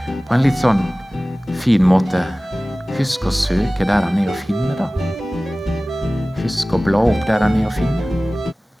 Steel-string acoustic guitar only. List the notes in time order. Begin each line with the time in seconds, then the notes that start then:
0.07 D3 F#3 B3 D4 G4
0.43 E3 B3 D4 G4
0.77 E3 B3 D4 G4
1.13 E3 B3 D4 G4
1.47 E3 B3 D4 G4
1.84 D3 G3 C4 D4 G4
2.16 D3 G3 C4 D4 G4
2.52 D3 G3 C4 D4 G4
2.88 D3 G3 C4 D4 G4
3.22 G3 B3 E4 G4
3.56 G3 B3 E4 G4
3.92 G3 B3 E4 G4
4.27 G3 B3 E4 G4
4.63 E3 B3 D4 G4
4.98 E3 B3 D4 G4
5.20 B3 D4 G4
5.32 E3 B3 D4 G4
5.66 E3 B3 D4 G4
6.02 C3 E3 A3 E4 G4
6.36 C3 E3 A3 E4 G4
6.57 A3 E4 G4
6.72 C3 E3 A3 E4 G4
7.05 C3 E3 A3 E4 G4
7.42 C3 E3 G3 C4 E4 A4
7.76 C3 E3 G3 C4 E4 A4
7.97 G3 C4 E4 A4
8.10 C3 E3 G3 C4 E4 A4
8.45 C3 E3 G3 C4 E4 A4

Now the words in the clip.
på en litt sånn fin måte. Husk å søke der han er å finne, da. Husk å bla opp der han er å finne.